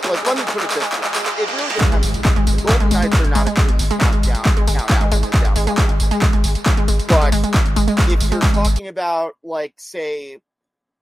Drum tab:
HH |xxoxxxoxxxox----|xxoxxxoxxxoxxxox|xxoxxxoxxxoxxxox|xxoxxxoxxxoxxxox|
TB |xxxxxxxxxxxx----|x-xxx-xxx-xxx-xx|x-xxx-xxx-xxx-xx|x-xxx-xxx-xxx-xx|
CP |xxxxxxxxxxxx----|x---x---x---x---|x---x---x---x---|x---x---x---x---|
SD |-------------ooo|----------------|----------------|----------------|
BD |o---o---o-------|o---o---o---o---|o---o---o---o---|o---o---o---o---|

HH |xxoxxxoxxxoxxxox|
TB |xxxxx-xxx-xxxxxx|
CP |x---x---x---x---|
SD |----------------|
BD |o---o---o---o---|